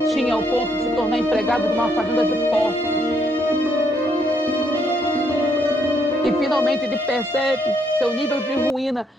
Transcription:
Already playing: violin section D#5
0.11 grand piano A#3
0.25 grand piano D#4
0.39 grand piano F4, violin section F5
0.66 grand piano D#4
0.80 grand piano A#3
0.87 violin section F5
0.93 grand piano D#4, violin section D#5
1.20 grand piano D#4
1.34 grand piano C4
1.48 grand piano D4
1.75 grand piano D#4, violin section D5
1.88 grand piano F4
2.02 grand piano D#4, violin section D#5
2.29 grand piano A#3
2.43 grand piano D#4
2.56 grand piano F4, violin section F5
2.84 grand piano D#4
2.98 grand piano A#3
3.11 grand piano D#4, violin section D#5
3.39 grand piano D#4
3.52 grand piano C4
3.66 grand piano D4
3.93 grand piano D#4, violin section C5
4.07 grand piano F4
4.20 grand piano D#4, violin section D#5
4.47 grand piano C4
4.61 grand piano D4
4.75 grand piano F4, violin section F5
5.02 grand piano D#4
5.15 grand piano C4
5.29 grand piano D4, violin section D#5
5.57 grand piano D4
5.70 grand piano C4
5.84 grand piano D4
6.11 grand piano D#4, violin section C5
6.24 grand piano F4
6.39 violin section D#5
6.93 violin section F5
7.48 violin section D#5
8.03 violin section D5
8.30 violin section C5
8.57 grand piano D#4, violin section D#5

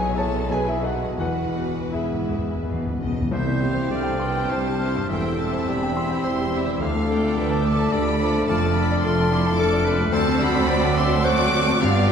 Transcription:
Already playing: grand piano B1 B4 G#5, double bass section B1, cello section B2, viola section G#4, violin section C#5 G#5
0.15 grand piano E4 G#4 A5, viola section A4, violin section A5
0.19 grand piano C#5
0.48 grand piano B1, viola section G#4, violin section B4 G#5
0.52 grand piano B4 G#5
0.65 viola section E4, violin section E5, grand piano E5
0.70 grand piano G#4
0.81 grand piano D#4 A4 F#5, viola section F#4, violin section F#5
0.86 grand piano A4
1.17 double bass section E1, cello section E2, timpani E2, grand piano E2 B4 F#5, viola section F#4, violin section B4 F#5
1.34 timpani E2
1.44 timpani E2
1.53 timpani E2, grand piano B3
1.61 timpani E2
1.68 timpani E2
1.76 timpani E2
1.85 timpani E2
1.90 cello section G#2, viola section E4, grand piano E4 E5, violin section E5
1.94 timpani E2, grand piano G#4
2.03 timpani E2
2.13 timpani E2
2.21 timpani E2
2.29 timpani E2, grand piano G#4
2.39 timpani E2
2.47 timpani E2
2.55 timpani E2
2.63 timpani E2, cello section B2, grand piano B3
2.71 timpani E2
2.79 timpani E2
2.87 timpani E2
2.96 timpani E2, grand piano B2, cello section C#3
3.01 timpani E2, violin section D#5
3.12 timpani E2
3.21 timpani E2
3.31 grand piano C2, double bass section C2, cello section C2, timpani C3, bassoon G3, french horn section G3 C4, clarinet E4, oboe C5, violin section E5, flute G6
3.46 grand piano C4
3.60 viola section C4 E4, grand piano G4, violin section G4 C5 F5
3.73 grand piano C5
3.88 double bass section C2, cello section C2, bassoon A3, clarinet D4, grand piano G4, oboe D5
3.95 flute F6
4.03 grand piano G5
4.20 bassoon B3, viola section C4 E4, violin section G4 C5 G5, grand piano C6
4.36 grand piano G5
4.50 double bass section C2, cello section C2, bassoon C4, oboe C5, grand piano C5, violin section A5
4.67 grand piano G4
4.80 grand piano C4, viola section C4 E4, violin section G4 C5
4.95 grand piano G2
5.09 double bass section E1, grand piano E2, cello section E2, bassoon A3, viola section C4 E4, clarinet C4, violin section G4 C5 G5, oboe E5
5.14 flute E6
5.23 grand piano C4
5.38 viola section C4 E4, grand piano G4, violin section G4 C5 A5
5.53 grand piano C5
5.67 double bass section E1, cello section E2, bassoon G3, clarinet D4, grand piano G4, violin section B5
5.83 grand piano G5
5.97 viola section C4 E4, clarinet E4, violin section G4 C5, grand piano C6
6.10 grand piano G5
6.24 double bass section E1, cello section E2, bassoon G3, clarinet E4, grand piano C5, oboe E5, violin section C6
6.38 grand piano G4
6.51 grand piano C4, viola section C4 E4, violin section G4 C5 E5
6.65 grand piano E3
6.80 grand piano D2, cello section D2, double bass section D2, bassoon A3, french horn section A3 D4, clarinet D4, oboe F5, violin section F5, flute D6
6.95 grand piano A3
7.08 viola section A3 F4, grand piano A4, violin section A4 D5 G5
7.24 grand piano D5
7.37 cello section D2, double bass section D2, bassoon B3, grand piano A4, oboe E5
7.49 grand piano A5
7.65 viola section A3 F4, bassoon A3, violin section A4 D5 A5, grand piano D6
7.79 grand piano A5
7.92 double bass section D2, cello section D2, bassoon G3, clarinet D4, grand piano A4, oboe D5, violin section B5
8.08 grand piano D5
8.20 bassoon F3, viola section A3 F4, violin section A4 D5, grand piano A4
8.38 grand piano A3
8.47 double bass section F1, cello section F2, grand piano F2, bassoon A3, viola section A3 F4, violin section A4 D5 A5, oboe D5, flute F6
8.64 grand piano A3
8.76 viola section A3 F4, violin section A4 D5 B5, grand piano A4
8.91 grand piano D5
9.01 double bass section F1, cello section F2, bassoon A3, grand piano A4, violin section C6
9.05 clarinet F4, flute F6
9.20 grand piano A5
9.29 viola section A3 F4, clarinet E4, violin section A4 D5, grand piano D6
9.46 grand piano A5
9.55 double bass section F1, cello section F2, oboe A4, grand piano A4, violin section D6
9.60 clarinet D4, flute F6
9.72 grand piano D5
9.84 viola section A3 F4, violin section A4 D5, grand piano A4, oboe B4
10.00 grand piano A3
10.11 grand piano D2, double bass section D2, cello section D2, french horn section F#3 C4, viola section C4 F#4, violin section A4 D5 A5, oboe C5, flute E6
10.16 clarinet C4
10.27 grand piano C4
10.42 grand piano F#4, violin section B5
10.55 grand piano D5
10.68 bassoon F#3, grand piano C5, oboe D5, flute D6
10.83 grand piano F#5
10.97 oboe E5, violin section C6, grand piano D6
11.12 grand piano F#5
11.23 clarinet A3, viola section C4 F#4, violin section A4 D5 D6, grand piano C5, oboe F#5
11.39 grand piano D5
11.53 grand piano F#4
11.68 grand piano C4
11.79 double bass section G1, grand piano G2, cello section G2, french horn section F3 B3, bassoon G3, viola section B3 F4, clarinet B3, violin section G4 D5 F5, oboe D5, flute D6
11.96 grand piano B3
12.08 violin section G5

